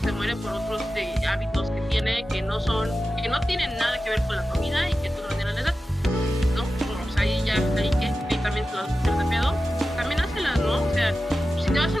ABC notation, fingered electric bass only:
X:1
M:4/4
L:1/16
Q:"Swing 16ths" 1/4=80
K:Emix
V:1 name="Fingered electric bass" clef=bass
A,,,6 G,,,2 G,,,2 B,,, z A,,,2 A,,,2- | A,,,6 B,,,2 E,,,2 E,,, z G,,,2 z F,,, | B,,,6 A,,,2 A,,,2 C,, z B,,,2 z B,,, | E,,6 D,,2 D,,2 F,, z E,,2 A,,,2 |]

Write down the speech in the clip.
se muere por otros eh, hábitos que tiene que no son, que no tienen nada que ver con la comida y que de todas maneras les da. ¿No? O sea, ahí ya, ahí que, ahí también se las vas a hacer de pedo, también hácelas, ¿no? O sea, si te vas a